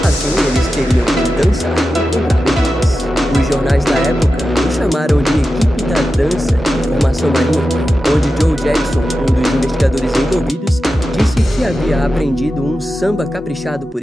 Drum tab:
CC |----------------|----------------|----------------|----------------|
HH |x-x-x-x-x-x-x-x-|x-x-x-x-x-x-x-x-|x-x-x-x-x-x-x-x-|x-x-x-x-x-x-x-x-|
SD |----o-------o---|----o-------o-o-|----o-------o---|----o-------o-o-|
BD |o-----o---o-----|o---------o--o--|o-----o---o-----|o---------o--o--|

CC |----------------|----------------|----------------|----------------|
HH |x-x-x-x-x-x-x-x-|x-x-x-x-x-x-x-x-|x-x-x-x-x-x-x-x-|x-x-x-x-x-x-x-x-|
SD |----o-------o---|----o-------o-o-|----o-------o---|----o-------o-o-|
BD |o-----o---o-----|o---------o--o--|o-----o---o-----|o---------o--o--|

CC |--x-------------|----------------|
HH |----------------|----------------|
SD |o---------------|----------------|
BD |o-o-------------|----------------|